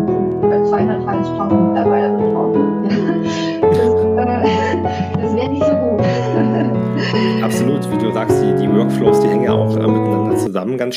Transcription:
0.00 1.45 E2 soft
0.00 0.28 G#3 soft
0.07 0.64 B2 soft
0.07 0.41 F#4 soft
0.42 0.99 G#3 soft
0.42 0.76 G#4 soft
0.77 1.35 B2 soft
0.77 1.46 F#4 soft
1.13 1.49 E4 soft
1.50 3.59 G#2 soft
1.50 1.83 E4 soft
1.84 2.41 G#3 soft
1.84 2.18 G#4 soft
2.19 2.75 E3 soft
2.19 2.53 A4 medium
2.54 3.11 G#3 soft
2.54 3.22 B4 soft
2.90 3.48 E3 soft
3.25 3.63 E4 soft
3.62 5.95 F#2 soft
3.62 4.81 A4 medium
4.01 4.68 A3 soft
4.43 5.08 A4 soft
4.83 5.46 C#4 soft
4.83 5.58 F#5 medium
5.23 5.84 A4 soft
5.61 5.99 C#4 soft
5.61 5.96 D#5 medium
5.98 8.25 B2 medium
5.98 7.10 C#5 medium
6.36 6.98 A3 soft
6.74 7.37 F#3 soft
7.13 7.76 A3 soft
7.13 7.87 B4 medium
7.53 8.14 F#3 soft
7.91 8.29 D#4 soft
7.91 8.27 D#4 medium
8.29 9.44 C#3 medium
8.29 8.65 F#4 medium
8.66 9.05 G#3 soft
8.66 9.05 E4 medium
9.06 9.44 G#3 soft
9.06 9.44 E4 soft
9.06 9.45 G#4 soft
9.47 10.47 A2 soft
9.47 9.86 A4 medium
9.88 10.30 B3 soft
9.88 10.28 B4 medium
10.30 10.47 B3 soft
10.30 10.47 D#4 soft
10.30 10.47 F#4 soft

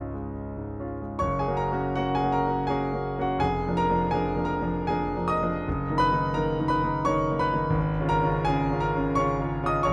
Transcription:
0.00 1.17 C#2 medium
0.00 0.57 G#2 soft
0.00 0.14 G#3 soft
0.00 0.79 C#4 soft
0.00 0.80 F4 soft
0.00 0.31 C#5 medium
0.00 0.34 C#6 medium
0.14 0.84 G#3 soft
0.57 0.93 G#2 soft
0.79 0.99 C#4 soft
0.79 0.99 F4 soft
1.02 1.21 G#3 soft
1.19 1.46 F#1 medium
1.19 1.38 C#5 medium
1.19 1.39 C#6 loud
1.39 1.58 G#4 medium
1.39 1.59 G#5 medium
1.47 1.70 A#3 soft
1.47 1.70 C#4 soft
1.47 1.70 F#4 soft
1.57 1.93 A#4 medium
1.57 1.95 A#5 loud
1.72 1.94 A#3 medium
1.72 1.95 C#4 medium
1.72 1.94 F#4 medium
1.96 2.19 A#3 medium
1.96 2.19 C#4 soft
1.96 2.13 F#4 medium
1.96 2.14 F#5 loud
2.15 2.32 G#4 medium
2.15 2.33 G#5 medium
2.22 2.43 A#3 soft
2.22 2.43 C#4 soft
2.22 2.44 F#4 medium
2.32 2.67 A#4 medium
2.32 2.69 A#5 medium
2.47 2.68 A#3 soft
2.47 2.68 C#4 soft
2.47 2.68 F#4 soft
2.67 2.91 A#3 medium
2.67 2.91 C#4 medium
2.67 2.92 F#4 medium
2.67 3.19 G#4 medium
2.67 3.23 G#5 medium
2.93 3.15 A#3 soft
2.93 3.15 C#4 soft
2.93 3.16 F#4 soft
3.18 3.40 A#3 soft
3.18 3.40 C#4 soft
3.18 3.21 F#4 medium
3.18 3.41 F#5 medium
3.22 3.40 F#4 medium
3.38 3.64 F1 medium
3.38 3.75 G#4 medium
3.38 3.77 G#5 loud
3.67 3.88 F3 medium
3.67 3.88 A#3 soft
3.67 3.89 D4 soft
3.77 4.11 A#4 medium
3.77 4.13 A#5 loud
3.89 4.11 F3 medium
3.89 4.11 A#3 medium
3.89 4.11 D4 medium
4.11 4.34 F3 medium
4.11 4.35 A#3 soft
4.11 4.35 D4 medium
4.11 4.46 G#4 medium
4.11 4.48 G#5 loud
4.36 4.59 F3 medium
4.36 4.59 A#3 soft
4.36 4.59 D4 soft
4.45 4.85 A#4 medium
4.45 4.87 A#5 medium
4.61 4.86 F3 medium
4.61 4.86 A#3 soft
4.61 4.86 D4 medium
4.87 5.14 F3 medium
4.87 5.14 A#3 medium
4.87 5.15 D4 medium
4.87 5.27 G#4 medium
4.87 5.29 G#5 medium
5.16 5.40 F3 soft
5.16 5.40 A#3 soft
5.16 5.40 D4 medium
5.28 5.97 D#5 medium
5.28 6.00 D#6 loud
5.42 5.64 F3 soft
5.42 5.64 A#3 medium
5.42 5.64 D4 medium
5.68 5.89 F#1 medium
5.89 6.10 D#3 medium
5.89 6.11 A#3 medium
5.89 6.11 D#4 medium
5.98 6.33 B4 medium
5.98 6.34 B5 loud
6.12 6.33 D#3 medium
6.12 6.34 A#3 medium
6.12 6.34 D#4 medium
6.34 6.57 D#3 medium
6.34 6.57 A#3 medium
6.34 6.57 D#4 medium
6.34 6.68 A#4 medium
6.34 6.70 A#5 loud
6.59 6.81 D#3 medium
6.59 6.81 A#3 medium
6.59 6.81 D#4 medium
6.68 7.03 B4 medium
6.68 7.05 B5 loud
6.83 7.04 D#3 medium
6.83 7.04 A#3 medium
6.83 7.04 D#4 medium
7.05 7.27 D#3 medium
7.05 7.28 A#3 medium
7.05 7.28 D#4 medium
7.05 7.38 C#5 medium
7.05 7.40 C#6 loud
7.31 7.51 D#3 soft
7.31 7.51 A#3 soft
7.31 7.52 D#4 medium
7.39 8.07 B4 medium
7.39 8.11 B5 loud
7.53 7.74 D#3 medium
7.53 7.74 A#3 medium
7.53 7.74 D#4 medium
7.70 7.96 G#1 medium
8.00 8.21 C#3 medium
8.00 8.22 C#4 medium
8.00 8.22 F4 medium
8.09 8.44 A#4 medium
8.09 8.46 A#5 loud
8.23 8.45 C#3 medium
8.23 8.45 C#4 medium
8.23 8.45 F4 medium
8.45 8.69 C#3 medium
8.45 8.69 C#4 medium
8.45 8.69 F4 medium
8.45 8.80 G#4 medium
8.45 8.81 G#5 loud
8.71 8.92 C#3 medium
8.71 8.92 C#4 soft
8.71 8.93 F4 medium
8.80 9.14 A#4 medium
8.80 9.16 A#5 loud
8.95 9.15 C#3 medium
8.95 9.16 C#4 medium
8.95 9.16 F4 medium
9.15 9.38 C#3 medium
9.15 9.38 C#4 medium
9.15 9.39 F4 medium
9.15 9.64 C#5 medium
9.15 9.67 C#6 loud
9.40 9.60 C#3 soft
9.40 9.61 C#4 soft
9.40 9.61 F4 medium
9.63 9.83 C#3 medium
9.63 9.83 C#4 medium
9.63 9.84 F4 medium
9.63 9.84 D#6 loud
9.68 9.84 D#5 medium
9.83 9.93 A#1 medium
9.83 9.93 C#5 medium
9.83 9.93 C#6 loud

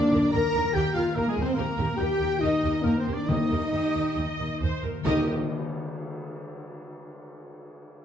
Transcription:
0.00 0.50 D#3 loud
0.00 0.74 D#3 loud
0.00 0.12 A#3 medium
0.00 0.32 D4 loud
0.00 0.33 A#4 medium
0.00 0.31 D5 loud
0.00 0.32 D5 loud
0.00 0.32 D6 loud
0.11 0.19 D#2 medium
0.11 0.94 A#3 medium
0.11 0.21 A#4 medium
0.30 0.41 D#2 medium
0.30 0.74 A#4 loud
0.30 0.41 A#4 medium
0.30 0.74 A#4 loud
0.30 0.72 A#5 loud
0.30 0.74 A#5 loud
0.30 0.75 A#5 loud
0.30 0.76 A#6 loud
0.35 1.15 A#4 medium
0.54 0.62 D#2 medium
0.54 1.35 F4 medium
0.54 0.63 A#4 medium
0.73 0.83 D#2 medium
0.73 1.57 D#3 medium
0.73 0.95 G4 loud
0.73 0.96 G4 loud
0.73 0.84 A#4 medium
0.73 0.94 G5 loud
0.73 0.95 G5 loud
0.73 0.95 G6 loud
0.93 1.04 D#2 medium
0.93 1.78 A#3 medium
0.93 1.15 F4 loud
0.93 1.16 F4 medium
0.93 1.05 A#4 medium
0.93 1.17 F5 loud
0.93 1.15 F5 loud
0.93 1.16 F5 medium
0.93 1.02 F6 medium
1.12 1.27 A#3 loud
1.12 1.28 A#4 loud
1.12 1.29 A#4 loud
1.16 1.24 D#2 medium
1.16 1.30 A#3 loud
1.16 1.99 A#4 medium
1.16 1.25 A#4 medium
1.16 1.30 A#5 loud
1.27 1.42 G#3 loud
1.27 1.35 G#3 medium
1.27 1.33 G#4 loud
1.27 1.35 G#4 medium
1.27 1.44 G#4 loud
1.27 1.44 G#5 medium
1.36 1.45 D#2 medium
1.36 1.59 F4 medium
1.36 1.45 A#4 medium
1.41 1.56 C4 loud
1.41 1.57 C4 loud
1.41 1.56 C5 medium
1.41 1.49 C5 medium
1.41 1.58 C5 loud
1.41 1.59 C6 loud
1.53 1.65 D#2 medium
1.53 1.97 A#3 loud
1.53 1.97 A#4 medium
1.53 2.00 A#5 loud
1.58 3.27 D#3 loud
1.58 1.99 A#3 medium
1.58 1.66 G4 medium
1.58 1.67 A#4 medium
1.58 2.00 A#4 loud
1.78 1.86 D#2 loud
1.78 2.63 A#3 medium
1.78 1.87 G4 medium
1.78 1.86 A#4 medium
1.96 2.07 D#2 medium
1.96 2.39 G4 loud
1.96 2.08 G4 medium
1.96 2.42 G4 loud
1.96 2.08 A#4 medium
1.96 2.84 A#4 medium
1.96 2.40 G5 loud
1.96 2.41 G5 loud
1.96 2.41 G6 loud
2.01 2.42 G5 loud
2.20 2.28 D#2 medium
2.20 3.05 G4 medium
2.20 2.30 G4 medium
2.20 2.30 A#4 medium
2.40 2.50 D#2 medium
2.40 2.84 D#4 loud
2.40 4.16 D#4 medium
2.40 2.51 G4 medium
2.40 2.51 A#4 medium
2.40 2.83 D#5 loud
2.40 2.85 D#5 loud
2.40 2.84 D#6 loud
2.63 2.71 D#2 medium
2.63 3.49 A#3 medium
2.63 2.72 G4 medium
2.63 2.72 A#4 medium
2.83 2.92 D#2 medium
2.83 2.98 A#3 loud
2.83 2.99 A#3 medium
2.83 2.93 G4 medium
2.83 2.98 A#4 loud
2.83 2.99 A#4 medium
2.83 2.93 A#4 medium
2.83 3.72 A#4 medium
2.83 3.00 A#4 medium
2.83 2.99 A#5 medium
2.98 3.13 C4 loud
2.98 3.13 C4 medium
2.98 3.05 C5 medium
2.98 3.15 C5 medium
2.98 3.14 C5 medium
2.98 3.13 C6 medium
3.06 3.14 D#2 medium
3.06 3.93 G4 medium
3.06 3.15 G4 medium
3.06 3.15 A#4 medium
3.13 3.28 D4 medium
3.13 3.30 D5 medium
3.13 3.29 D5 medium
3.13 3.28 D6 medium
3.27 3.36 D#2 medium
3.27 5.00 D#3 medium
3.27 3.91 D#3 loud
3.27 4.58 D#4 loud
3.27 4.62 D#4 medium
3.27 3.36 G4 medium
3.27 3.36 A#4 medium
3.27 4.61 D#5 loud
3.27 4.59 D#5 loud
3.27 4.60 D#6 loud
3.50 3.58 D#2 medium
3.50 4.38 A#3 medium
3.50 3.59 G4 medium
3.50 3.59 A#4 medium
3.72 3.80 D#2 medium
3.72 4.13 G4 medium
3.72 4.61 A#4 medium
3.94 4.02 D#2 medium
3.94 4.82 G4 medium
4.16 4.24 D#2 medium
4.16 5.05 D#4 medium
4.16 4.61 D#5 loud
4.39 4.47 D#2 medium
4.39 5.03 A#3 medium
4.61 4.69 D#2 medium
4.61 5.05 A#4 medium
4.61 4.83 C5 loud
4.83 4.91 D#2 medium
4.83 5.05 G4 medium
4.83 5.05 A#4 medium
5.00 5.31 D#3 medium
5.00 5.31 A#3 medium
5.05 5.31 D#2 loud
5.05 5.31 D#3 loud
5.05 5.27 D#3 loud
5.05 5.24 D#4 loud
5.05 5.31 D#4 medium
5.05 5.31 G4 loud
5.05 5.31 G4 medium
5.05 5.31 A#4 medium
5.05 5.31 A#4 loud
5.05 5.31 D#5 loud
5.05 5.25 D#5 loud
5.05 5.31 D#5 loud
5.05 5.32 D#5 loud
5.05 tam-tam medium
5.11 5.31 G5 medium

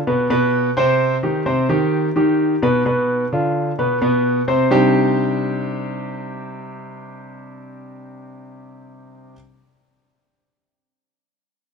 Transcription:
0.07 0.26 B2 medium
0.07 0.26 B3 medium
0.07 0.26 B4 medium
0.30 0.68 B2 medium
0.30 0.68 B3 medium
0.30 0.69 B4 loud
0.77 1.15 C3 medium
0.77 1.15 C4 loud
0.77 1.15 C5 loud
1.23 1.42 D#3 medium
1.23 1.42 D#4 medium
1.23 1.42 G4 medium
1.46 1.65 C3 medium
1.46 1.65 C4 medium
1.46 1.65 C5 medium
1.69 2.07 D#3 medium
1.69 2.08 D#4 medium
1.69 2.08 G4 medium
2.16 2.54 D#3 medium
2.16 2.54 D#4 medium
2.16 2.54 G4 medium
2.62 2.81 B2 medium
2.62 2.82 B3 medium
2.62 2.82 B4 medium
2.85 3.24 B2 medium
2.85 3.24 B3 medium
2.85 3.24 B4 medium
3.33 3.70 D3 medium
3.33 3.70 D4 medium
3.33 3.71 F4 medium
3.78 3.98 B2 medium
3.78 3.98 B3 medium
3.78 3.98 B4 medium
4.01 4.40 B2 medium
4.01 4.40 B3 medium
4.01 4.40 B4 medium
4.48 4.67 C3 medium
4.48 4.67 C4 medium
4.48 4.67 C5 medium
4.70 9.32 C3 medium
4.70 9.32 G3 medium
4.70 9.33 C4 medium
4.70 9.33 D4 medium
4.70 9.33 D#4 medium
4.70 9.33 G4 loud

